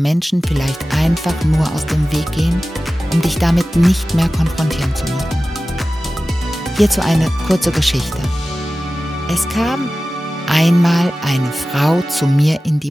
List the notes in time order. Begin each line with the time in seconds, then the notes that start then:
0.43 D3 D4 F#4 A4 C#5 F#5, kick, closed hi-hat, cabasa
0.56 D2 D4, cross-stick, closed hi-hat, cabasa
0.68 D4, closed hi-hat, open hi-hat
0.80 D2 D3 D4 F#4 A4 C#5 F#5, cross-stick, closed hi-hat, high conga, cabasa
0.92 G4, kick, snare, clap, closed hi-hat, cabasa
1.05 D2 D4, cowbell, cabasa
1.17 F#4, closed hi-hat, open hi-hat
1.29 D2 D4, closed hi-hat, cabasa
1.41 E4, kick, closed hi-hat, cabasa
1.54 D2 D4, closed hi-hat, cabasa
1.65 closed hi-hat, open hi-hat, high conga, high woodblock
1.78 D2, closed hi-hat, cabasa
1.90 kick, snare, clap, closed hi-hat, cabasa
2.02 cabasa
2.14 D2, closed hi-hat, open hi-hat
2.27 A1, closed hi-hat, cabasa, high woodblock
2.39 G3 D4 E4 G4 B4 E5, kick, closed hi-hat, cabasa
2.51 G1 D4, closed hi-hat, cabasa
2.63 D4, closed hi-hat, open hi-hat
2.75 G1 G3 D4 E4 G4 B4 E5, cross-stick, closed hi-hat, high conga, cabasa
2.87 A4, kick, snare, clap, closed hi-hat, cabasa
3.00 G1 D4, open hi-hat, cowbell, cabasa
3.12 G4, snare, closed hi-hat, open hi-hat
3.24 G1 D4, closed hi-hat, cowbell, cabasa
3.36 F#4, kick, closed hi-hat, cabasa
3.49 G1 D4, snare, closed hi-hat, cabasa
3.61 cross-stick, closed hi-hat, open hi-hat, high conga, high woodblock
3.73 G1, snare, closed hi-hat, cabasa
3.85 kick, snare, clap, closed hi-hat, cabasa
3.97 snare, cabasa
4.09 G1, closed hi-hat, open hi-hat
4.22 E1, closed hi-hat, cabasa, high woodblock
4.34 B2 E3 G3 E4 G4 B4 E5, kick, closed hi-hat, cabasa
4.46 E1 B3, cross-stick, closed hi-hat, cabasa
4.58 B3, closed hi-hat, open hi-hat
4.70 E1 E3 B3 G4 B4 E5, cross-stick, closed hi-hat, high conga, cabasa
4.82 F#4 E5, kick, snare, clap, closed hi-hat, cabasa
4.95 E1 B3, cowbell, cabasa
5.07 E4, closed hi-hat, open hi-hat
5.19 E1 B3, closed hi-hat, cabasa
5.31 D4 G5, kick, closed hi-hat, cabasa
5.44 E1 B3, closed hi-hat, cabasa
5.56 closed hi-hat, open hi-hat, high conga, high woodblock
5.68 E1, closed hi-hat, cabasa
5.80 B5, kick, snare, clap, closed hi-hat, cabasa
5.93 cabasa
6.04 E1, closed hi-hat, open hi-hat
6.17 D1, closed hi-hat, cabasa, high woodblock
6.29 B2 D3 F#3 A3 B3 D4 F#4 A4 B4 F#5 B5, kick, closed hi-hat, cabasa
6.41 B1 B3, closed hi-hat, cabasa
6.53 B3, closed hi-hat, open hi-hat
6.66 B1 B2 F#3 B3 D4 A4 B4 G5 A5, cross-stick, closed hi-hat, high conga, cabasa
6.77 G4, kick, snare, clap, closed hi-hat, cabasa
6.90 B1 B3, open hi-hat, cowbell, cabasa
7.02 F#4 A5, snare, closed hi-hat, open hi-hat
7.15 B1 B3, closed hi-hat, cowbell, cabasa
7.26 E4 D6, kick, closed hi-hat, cabasa
7.39 B1 B3, snare, closed hi-hat, cabasa
7.51 cross-stick, closed hi-hat, open hi-hat, high conga, high woodblock
7.63 B1, snare, closed hi-hat, cabasa
7.75 kick, snare, clap, closed hi-hat, cabasa
7.88 snare, cabasa
8.00 B1, closed hi-hat, open hi-hat
8.12 B1, closed hi-hat, cabasa, high woodblock
8.24 D2 D3 F#3 A3 C#4 D4 F#4 A4 F#5 D6, kick, crash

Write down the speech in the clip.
Menschen vielleicht einfach nur aus dem Weg gehen, um dich damit nicht mehr konfrontieren zu müssen. Hierzu eine kurze Geschichte. Es kam einmal eine Frau zu mir in die